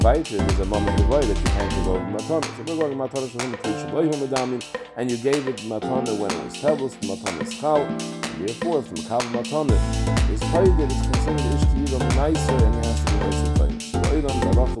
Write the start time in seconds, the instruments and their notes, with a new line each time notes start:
0.01 kick, closed hi-hat, tambourine
0.15 snare, closed hi-hat
0.24 snare, closed hi-hat, open hi-hat, tambourine
0.39 fm bass E1, grand piano E3 D4 G4 C5 E5, closed hi-hat, tambourine, high conga
0.49 kick, snare, clap, closed hi-hat
0.63 open hi-hat
0.73 fm bass E1, grand piano E3 D4 G4 C5 G5, closed hi-hat, open hi-hat, tambourine
0.87 fm bass E1, grand piano E3 D4 G4 C5 A5, cross-stick, snare, tambourine
0.98 kick, snare, closed hi-hat, tambourine, high conga
1.12 snare, closed hi-hat
1.22 snare, closed hi-hat, open hi-hat, tambourine
1.35 snare, closed hi-hat, tambourine
1.46 fm bass E1, grand piano E3 D4 G4 C5 G5, kick, snare, clap, closed hi-hat, tambourine
1.60 fm bass E1, grand piano E3 D4 G4 C5 A5, cross-stick, snare, closed hi-hat
1.70 snare, closed hi-hat, open hi-hat, tambourine, high conga
1.84 closed hi-hat, tambourine
1.95 grand piano A2 C4 A4 B4 E5, closed hi-hat
2.08 snare
2.19 closed hi-hat, open hi-hat
2.33 closed hi-hat
2.43 clap, closed hi-hat
2.67 closed hi-hat, open hi-hat
2.81 cross-stick
2.91 closed hi-hat
3.05 snare
3.16 closed hi-hat, open hi-hat
3.40 clap, closed hi-hat
3.54 cross-stick, snare
3.64 grand piano D3 D4 A4 C5 F5, closed hi-hat, open hi-hat
3.88 closed hi-hat
4.02 snare
4.12 snare, closed hi-hat, open hi-hat
4.26 closed hi-hat
4.37 clap, closed hi-hat
4.61 closed hi-hat, open hi-hat
4.75 cross-stick, snare
4.85 closed hi-hat
4.99 closed hi-hat
5.09 closed hi-hat, open hi-hat
5.23 snare
5.33 clap, open hi-hat
5.47 cross-stick, snare
5.58 closed hi-hat, open hi-hat
5.82 grand piano F3 C4 G4 A4 F5, closed hi-hat, tambourine
5.95 snare, high conga
6.06 closed hi-hat, open hi-hat, tambourine
6.19 closed hi-hat, tambourine
6.30 clap, closed hi-hat, tambourine, high conga
6.54 closed hi-hat, open hi-hat, tambourine
6.68 cross-stick, tambourine, high conga
6.78 closed hi-hat, tambourine
6.92 snare
7.02 closed hi-hat, open hi-hat, tambourine, high conga
7.16 tambourine
7.27 clap, closed hi-hat
7.41 cross-stick, snare, high conga
7.51 closed hi-hat, open hi-hat, tambourine
7.64 tambourine
7.75 grand piano E3 D4 G4 C5 E5, closed hi-hat, tambourine
7.89 snare, high conga
7.99 snare, closed hi-hat, open hi-hat, tambourine
8.13 closed hi-hat, tambourine
8.24 clap, closed hi-hat, tambourine, high conga
8.48 closed hi-hat, open hi-hat, tambourine
8.62 cross-stick, snare, tambourine, high conga
8.72 closed hi-hat, tambourine
8.86 closed hi-hat
8.96 closed hi-hat, open hi-hat, tambourine, high conga
9.10 snare, tambourine
9.20 clap, open hi-hat, tambourine
9.34 cross-stick, snare, high conga
9.44 closed hi-hat, open hi-hat, tambourine
9.58 tambourine
9.68 fm bass A1, grand piano A2 C4 A4 B4 E5, kick, closed hi-hat, tambourine, crash
9.83 snare, high conga
9.93 closed hi-hat, open hi-hat, tambourine
10.07 fm bass A1, grand piano A2 C4 A4 B4 E5, closed hi-hat, tambourine
10.17 kick, snare, clap, closed hi-hat, tambourine, high conga
10.31 tambourine
10.41 fm bass A1, grand piano A2 C4 A4 B4 G5, closed hi-hat, open hi-hat, tambourine
10.55 fm bass A1, grand piano A2 C4 A4 B4 A5, cross-stick, closed hi-hat, tambourine, high conga
10.65 kick, closed hi-hat, tambourine
10.79 snare, tambourine
10.89 closed hi-hat, open hi-hat, tambourine, high conga
11.03 closed hi-hat, tambourine
11.14 fm bass A2, grand piano D3 C4 A4 B4 G5, kick, snare, clap, closed hi-hat
11.28 fm bass D2, grand piano D3 D4 A4 C5 A5, cross-stick, snare, tambourine, high conga
11.38 closed hi-hat, open hi-hat, tambourine
11.52 closed hi-hat, tambourine
11.62 kick, closed hi-hat, tambourine
11.76 snare, high conga
11.86 snare, closed hi-hat, open hi-hat, tambourine
12.00 fm bass D2, grand piano D3 D4 A4 C5 F5, closed hi-hat, tambourine
12.11 kick, snare, clap, closed hi-hat, tambourine, high conga
12.25 tambourine
12.35 fm bass D2, grand piano D3 D4 A4 C5 G5, closed hi-hat, open hi-hat, tambourine
12.48 fm bass D2, grand piano D3 D4 A4 C5 A5, cross-stick, snare, closed hi-hat, tambourine, high conga
12.59 kick, closed hi-hat, tambourine
12.73 closed hi-hat, tambourine
12.83 closed hi-hat, open hi-hat, tambourine, high conga
12.97 snare, closed hi-hat, tambourine
13.07 fm bass D2, grand piano D3 D4 A4 C5 G5, kick, snare, clap, closed hi-hat, open hi-hat, tambourine
13.21 fm bass D2, grand piano D3 D4 A4 C5 A5, cross-stick, snare, tambourine, high conga
13.31 closed hi-hat, open hi-hat, tambourine
13.45 closed hi-hat, tambourine
13.56 kick, closed hi-hat, tambourine
13.69 snare, high conga
13.80 closed hi-hat, open hi-hat, tambourine
13.94 fm bass F1, grand piano F3 C4 G4 A4 F5, closed hi-hat, tambourine
14.04 kick, snare, clap, closed hi-hat, tambourine, high conga
14.18 tambourine
14.28 fm bass F1, grand piano F3 C4 G4 A4 G5, closed hi-hat, open hi-hat, tambourine
14.42 fm bass F1, grand piano F3 C4 G4 A4 A5, cross-stick, closed hi-hat, tambourine, high conga
14.53 kick, closed hi-hat, tambourine
14.66 snare, tambourine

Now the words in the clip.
weiter, there's a moment gavoy that you can't give over matana. So we're going matana shalom hormu and you gave it matana when it was tevels, matana is chal, and therefore if the makabel matana is paid that it's considered ishki yigal and he has to be maisav chaimish. So the olam, the